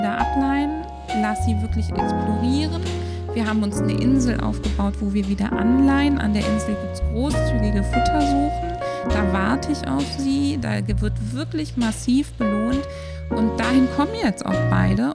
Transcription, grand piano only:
0.00 1.90 F3 soft
0.00 1.93 G#3 soft
0.00 1.97 A#3 soft
0.00 1.98 C#4 soft
0.00 1.99 C#5 medium
0.00 1.99 F5 medium
0.20 1.05 G#5 medium
1.10 1.94 F#5 medium
1.91 3.72 F3 soft
1.91 3.71 G#3 soft
1.99 3.76 B3 soft
1.99 3.77 D#4 medium
1.99 4.61 G#5 medium
2.84 3.55 F4 soft
3.29 3.92 G#4 soft
3.71 5.49 F#3 medium
3.71 5.51 G#3 soft
3.71 5.50 C#4 soft
3.76 5.54 D4 medium
5.51 9.02 F#3 medium
5.51 7.28 A#3 soft
5.51 9.08 C#4 soft
5.51 9.09 F4 medium
6.43 7.34 C#5 medium
7.30 9.04 A#3 soft
7.30 9.11 D#4 soft
7.30 7.87 D#5 medium
7.93 8.77 F5 loud
8.81 9.09 C#5 medium
9.03 12.69 F#3 soft
9.03 12.70 A#3 soft
9.10 12.72 C#4 soft
9.10 11.77 D#5 medium
9.14 12.74 F4 medium
12.41 13.28 C#5 medium
13.30 14.98 F#3 soft
13.30 14.98 A#3 soft
13.30 14.49 C#4 soft
13.30 13.64 A#4 medium
13.62 14.48 C#5 medium
14.50 14.98 C#4 soft
14.50 14.98 D#4 soft
14.50 14.98 F#4 soft
14.50 14.98 D#5 medium

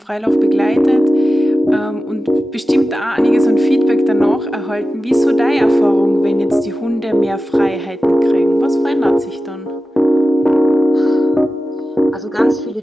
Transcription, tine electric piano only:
0.27 0.72 C#4 medium
0.27 0.72 D#4 medium
0.27 0.72 F#4 medium
0.27 0.72 A#4 medium
0.76 1.62 C#4 medium
0.76 1.62 D#4 medium
0.76 1.62 F#4 medium
0.76 1.62 A#4 medium
1.67 1.73 C#4 medium
1.67 1.73 D#4 medium
1.67 1.73 F#4 medium
1.67 1.73 D#5 medium
2.27 2.38 C#4 medium
2.27 2.38 D#4 medium
2.27 2.38 F#4 medium
2.27 2.38 A#4 medium
2.69 2.80 C#4 medium
2.69 2.80 D#4 medium
2.69 2.80 F#4 medium
2.69 2.80 A#4 medium
3.18 4.18 C#4 medium
3.18 4.18 D#4 medium
3.18 4.18 F#4 medium
3.18 4.18 A#4 loud
4.20 4.31 C#4 medium
4.20 4.31 D#4 medium
4.20 4.31 F#4 medium
4.20 4.31 G#4 medium
5.11 5.56 C#4 medium
5.11 5.56 F4 medium
5.11 5.56 G#4 medium
5.11 5.56 A#4 medium
5.61 6.47 C#4 medium
5.61 6.47 F4 medium
5.61 6.47 G#4 medium
5.61 6.47 A#4 loud
6.51 6.58 C#4 medium
6.51 6.58 F4 medium
6.51 6.58 G#4 medium
6.51 6.58 D#5 medium
7.12 7.22 C#4 medium
7.12 7.23 F4 medium
7.12 7.22 G#4 medium
7.12 7.22 A#4 medium
7.54 7.65 C#4 medium
7.54 7.65 F4 medium
7.54 7.65 G#4 medium
7.54 7.65 A#4 medium
8.03 9.03 C#4 medium
8.03 9.03 F4 medium
8.03 9.03 G#4 medium
8.03 9.03 A#4 loud
9.05 9.16 C#4 medium
9.05 9.16 F4 medium
9.05 9.16 G#4 medium
9.05 9.16 A#4 loud
9.96 10.41 C#4 medium
9.96 10.41 D#4 medium
9.96 10.41 F#4 medium
9.96 10.41 A#4 medium
10.46 11.32 C#4 medium
10.46 11.32 D#4 medium
10.46 11.32 F#4 medium
10.46 11.32 A#4 loud
11.37 11.43 C#4 medium
11.37 11.43 D#4 medium
11.37 11.43 F#4 medium
11.37 11.43 D#5 medium
11.97 12.07 C#4 medium
11.97 12.07 D#4 medium
11.97 12.07 F#4 medium
11.97 12.07 A#4 medium
12.39 12.50 C#4 medium
12.39 12.50 D#4 medium
12.39 12.50 F#4 medium
12.39 12.50 A#4 medium

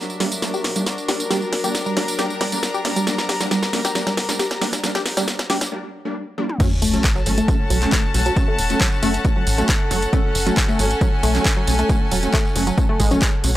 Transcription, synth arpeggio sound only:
0.20 0.31 G3 medium
0.54 0.61 G4 medium
0.76 0.86 G3 medium
1.08 1.16 G4 medium
1.31 1.41 G3 medium
1.64 1.71 G4 medium
1.86 1.96 G3 medium
2.19 2.26 G4 medium
2.41 2.52 G3 medium
2.74 2.81 G4 medium
2.96 3.06 G3 medium
3.29 3.37 G4 medium
3.51 3.62 G3 medium
3.85 3.92 G4 medium
4.07 4.17 G3 medium
4.39 4.47 G4 medium
4.61 4.72 G3 medium
4.95 5.02 G4 medium
5.17 5.27 G3 medium
5.50 5.57 G4 medium
6.60 6.67 F#3 medium
6.82 6.93 A3 medium
7.16 7.22 F#3 medium
7.38 7.48 A3 medium
7.70 7.78 F#3 medium
7.92 8.03 A3 medium
8.26 8.33 F#3 medium
8.48 8.58 A3 medium
8.81 8.88 F#3 medium
9.03 9.14 A3 medium
9.36 9.43 F#3 medium
9.58 9.68 A3 medium
9.91 9.98 F#3 medium
10.13 10.24 A3 medium
10.46 10.53 F#3 medium
10.69 10.79 A3 medium
11.01 11.09 F#3 medium
11.23 11.34 A3 medium
11.57 11.64 F#3 medium
11.79 11.89 A3 medium
12.11 12.19 F#3 medium
12.34 12.44 A3 medium
12.67 12.74 F#3 medium
12.89 12.99 A3 medium
13.00 13.11 G#3 medium
13.11 13.21 C#4 loud
13.22 13.29 G#3 medium

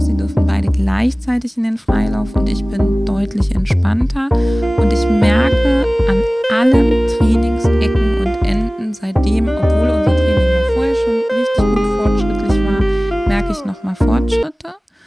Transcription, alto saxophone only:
4.62 5.24 F4 loud
5.23 5.85 C5 loud
5.83 6.43 A#4 loud
6.44 6.72 C5 loud
6.74 6.89 A#4 loud
6.91 7.36 A#4 loud
7.35 7.67 F4 medium
7.65 7.95 G4 medium
7.96 8.23 G4 medium
8.26 8.82 F4 medium
9.47 10.09 D#4 loud
10.08 10.70 C5 loud
10.69 11.29 A#4 loud
11.29 11.61 C5 loud
11.60 11.76 G#4 loud
11.76 12.22 G#4 loud
12.20 12.52 F4 medium
12.51 12.80 G4 medium
12.81 13.08 G4 medium
13.11 13.67 F4 medium
14.32 14.43 A#4 loud

